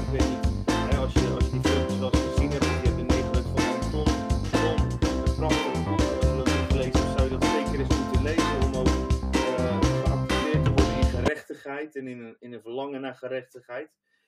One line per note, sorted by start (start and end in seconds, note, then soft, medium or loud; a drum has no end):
0.08 0.17 C2 loud
0.19 0.46 A3 medium
0.19 0.46 C4 medium
0.19 0.46 F4 medium
0.19 0.46 C5 medium
0.19 kick medium
0.19 snare loud
0.19 closed hi-hat medium
0.19 tambourine soft
0.31 0.36 G1 soft
0.43 0.62 G1 medium
0.43 kick medium
0.43 closed hi-hat medium
0.43 tambourine soft
0.67 0.86 A1 loud
0.67 0.94 A3 medium
0.67 0.94 C4 medium
0.67 0.94 F4 medium
0.67 0.80 F4 medium
0.67 0.81 A4 medium
0.67 0.94 C5 medium
0.67 0.81 C5 medium
0.67 snare loud
0.67 clap loud
0.67 closed hi-hat loud
0.67 tambourine loud
0.92 1.10 B1 medium
0.92 kick medium
0.92 closed hi-hat medium
0.92 tambourine soft
1.16 1.34 C2 loud
1.16 1.43 G3 medium
1.16 1.43 C4 medium
1.16 1.43 E4 medium
1.16 1.43 C5 medium
1.16 kick medium
1.16 snare medium
1.16 closed hi-hat medium
1.16 tambourine soft
1.41 kick medium
1.41 closed hi-hat medium
1.41 tambourine medium
1.53 1.62 C2 medium
1.64 1.83 E2 loud
1.64 1.91 G3 medium
1.64 1.91 C4 medium
1.64 1.91 E4 medium
1.64 1.77 E4 medium
1.64 1.77 G4 medium
1.64 1.91 C5 medium
1.64 1.78 C5 medium
1.64 snare medium
1.64 clap medium
1.64 closed hi-hat medium
1.64 tambourine medium
1.89 2.07 G2 medium
1.89 closed hi-hat medium
1.89 tambourine soft
2.13 2.39 G3 medium
2.13 2.39 C4 medium
2.13 2.37 E4 medium
2.13 2.37 C5 medium
2.13 kick loud
2.13 snare loud
2.13 closed hi-hat medium
2.13 tambourine medium
2.25 2.30 D2 soft
2.36 2.55 D2 medium
2.36 2.60 D5 medium
2.36 kick medium
2.36 closed hi-hat medium
2.36 tambourine medium
2.50 snare soft
2.61 2.79 E2 medium
2.61 2.74 E4 medium
2.61 2.84 G4 medium
2.61 2.74 G4 medium
2.61 2.74 C5 medium
2.61 2.84 E5 medium
2.61 snare loud
2.61 clap medium
2.61 closed hi-hat loud
2.61 tambourine loud
2.85 3.04 E1 medium
2.85 3.31 E4 soft
2.85 3.08 C5 medium
2.85 kick medium
2.85 closed hi-hat medium
2.85 tambourine soft
3.09 3.27 F1 loud
3.09 3.35 A3 medium
3.09 3.35 C4 medium
3.09 3.35 F4 medium
3.09 3.36 C5 medium
3.09 kick medium
3.09 snare loud
3.09 closed hi-hat medium
3.34 kick medium
3.34 closed hi-hat medium
3.34 tambourine medium
3.45 3.63 F1 medium
3.57 3.83 A3 medium
3.57 3.84 C4 medium
3.57 3.70 F4 medium
3.57 3.84 F4 medium
3.57 3.70 A4 medium
3.57 3.84 C5 medium
3.57 3.71 C5 medium
3.57 snare medium
3.57 clap medium
3.57 closed hi-hat medium
3.57 tambourine medium
3.71 closed hi-hat soft
3.81 3.90 A1 medium
3.81 closed hi-hat medium
3.81 tambourine soft
3.93 4.02 C2 loud
4.06 4.32 A3 medium
4.06 4.32 C4 medium
4.06 4.32 F4 medium
4.06 4.32 C5 medium
4.06 kick medium
4.06 snare loud
4.06 closed hi-hat medium
4.06 tambourine medium
4.17 4.22 G1 soft
4.30 4.48 G1 medium
4.30 kick medium
4.30 closed hi-hat medium
4.30 tambourine medium
4.43 snare soft
4.53 4.71 A1 loud
4.53 4.80 A3 medium
4.53 4.80 C4 medium
4.53 4.66 F4 medium
4.53 4.80 F4 medium
4.53 4.66 A4 medium
4.53 4.80 C5 medium
4.53 4.67 C5 medium
4.53 snare loud
4.53 clap medium
4.53 closed hi-hat medium
4.53 tambourine medium
4.78 4.96 B1 medium
4.78 kick medium
4.78 closed hi-hat medium
4.90 closed hi-hat medium
5.02 5.20 C2 loud
5.02 5.28 G3 medium
5.02 5.28 C4 medium
5.02 5.28 E4 medium
5.02 5.28 C5 medium
5.02 kick medium
5.02 snare medium
5.02 closed hi-hat medium
5.02 tambourine soft
5.26 kick medium
5.26 closed hi-hat medium
5.26 tambourine medium
5.38 5.56 C2 medium
5.49 5.77 G3 medium
5.49 5.76 C4 medium
5.49 5.62 E4 medium
5.49 5.76 E4 medium
5.49 5.63 G4 medium
5.49 5.77 A4 medium
5.49 5.62 A#4 medium
5.49 5.63 C5 medium
5.49 snare medium
5.49 clap medium
5.49 closed hi-hat medium
5.49 tambourine medium
5.63 5.74 A4 medium
5.74 5.83 E2 medium
5.74 5.85 G4 medium
5.74 closed hi-hat medium
5.74 tambourine soft
5.86 5.95 G2 medium
5.86 5.98 E4 medium
5.99 6.25 G3 medium
5.99 6.25 C4 medium
5.99 6.10 D4 medium
5.99 6.22 E4 medium
5.99 6.22 C5 medium
5.99 kick medium
5.99 snare loud
5.99 closed hi-hat medium
5.99 tambourine medium
6.11 6.15 D2 soft
6.11 6.79 C4 medium
6.21 6.41 D2 loud
6.21 6.46 E4 soft
6.21 6.46 C5 medium
6.21 kick medium
6.21 closed hi-hat medium
6.21 tambourine soft
6.46 6.64 E2 medium
6.46 6.58 E4 medium
6.46 6.59 G4 medium
6.46 6.59 C5 medium
6.46 6.69 D5 medium
6.46 snare loud
6.46 clap loud
6.46 closed hi-hat loud
6.46 tambourine loud
6.70 6.88 E1 medium
6.70 7.16 G4 soft
6.70 7.16 E5 medium
6.70 kick medium
6.70 closed hi-hat medium
6.70 tambourine soft
6.82 closed hi-hat medium
6.94 7.12 F1 loud
6.94 7.21 A3 medium
6.94 7.21 C4 medium
6.94 7.21 F4 medium
6.94 7.21 C5 medium
6.94 kick medium
6.94 snare loud
6.94 closed hi-hat medium
6.94 tambourine soft
7.18 kick medium
7.18 closed hi-hat medium
7.18 tambourine medium
7.31 7.49 F1 medium
7.41 7.68 A3 medium
7.41 7.68 C4 medium
7.41 7.68 F4 medium
7.41 7.55 F4 medium
7.41 7.55 A4 medium
7.41 7.68 C5 medium
7.41 7.56 C5 medium
7.41 snare medium
7.41 clap medium
7.41 closed hi-hat medium
7.41 tambourine medium
7.66 7.76 A1 medium
7.66 closed hi-hat medium
7.66 tambourine medium
7.78 7.87 C2 medium
7.90 8.16 A3 medium
7.90 8.16 C4 medium
7.90 8.17 F4 medium
7.90 8.16 C5 medium
7.90 kick medium
7.90 snare loud
7.90 closed hi-hat medium
7.90 tambourine soft
8.03 8.08 G1 medium
8.14 8.32 G1 loud
8.14 kick medium
8.14 closed hi-hat medium
8.14 tambourine medium
8.26 snare soft
8.38 8.66 A1 medium
8.38 8.65 A3 medium
8.38 8.65 C4 medium
8.38 8.64 F4 medium
8.38 8.51 F4 medium
8.38 8.51 A4 medium
8.38 8.65 C5 medium
8.38 8.51 C5 medium
8.38 snare loud
8.38 clap medium
8.38 closed hi-hat loud
8.38 tambourine loud
8.61 kick medium
8.61 closed hi-hat medium
8.74 8.88 G1 medium
8.74 closed hi-hat medium
8.85 9.04 C2 loud
8.85 9.12 G3 medium
8.85 9.12 C4 medium
8.85 9.12 E4 medium
8.85 9.13 C5 medium
8.85 kick medium
8.85 snare loud
8.85 closed hi-hat medium
9.10 kick medium
9.10 closed hi-hat medium
9.10 tambourine medium
9.22 9.40 C2 medium
9.33 9.61 G3 medium
9.33 9.61 C4 medium
9.33 9.46 E4 medium
9.33 9.61 E4 medium
9.33 9.47 G4 medium
9.33 9.46 A#4 medium
9.33 9.61 C5 medium
9.33 9.47 C5 medium
9.33 snare medium
9.33 clap medium
9.33 closed hi-hat medium
9.33 tambourine medium
9.46 9.58 A4 medium
9.46 closed hi-hat soft
9.58 9.67 E2 medium
9.58 9.70 G4 medium
9.58 closed hi-hat medium
9.58 tambourine soft
9.70 9.79 G2 loud
9.70 9.82 E4 medium
9.81 10.00 C3 loud
9.81 10.08 G3 medium
9.81 10.08 C4 medium
9.81 9.94 D4 medium
9.81 10.08 E4 medium
9.81 10.08 C5 medium
9.81 kick medium
9.81 snare loud
9.81 closed hi-hat medium
9.81 tambourine medium
9.94 10.63 C4 medium
10.06 10.25 C2 medium
10.06 kick medium
10.06 closed hi-hat medium
10.06 tambourine soft
10.29 10.39 C2 loud
10.29 10.42 E4 medium
10.29 10.43 G4 medium
10.29 10.43 C5 medium
10.29 10.53 D5 medium
10.29 snare medium
10.29 clap loud
10.29 tambourine loud
10.42 high tom medium
10.54 10.72 E1 medium
10.54 11.00 E4 soft
10.54 10.76 C5 medium
10.54 mid tom medium
10.66 floor tom medium
10.77 10.96 F1 loud
10.77 11.04 A3 medium
10.77 11.05 C4 medium
10.77 11.04 F4 medium
10.77 11.05 C5 medium
10.77 kick loud
10.77 snare loud
10.77 crash medium
11.02 kick loud
11.02 closed hi-hat medium
11.02 tambourine medium
11.13 11.28 F1 medium
11.25 11.28 A3 medium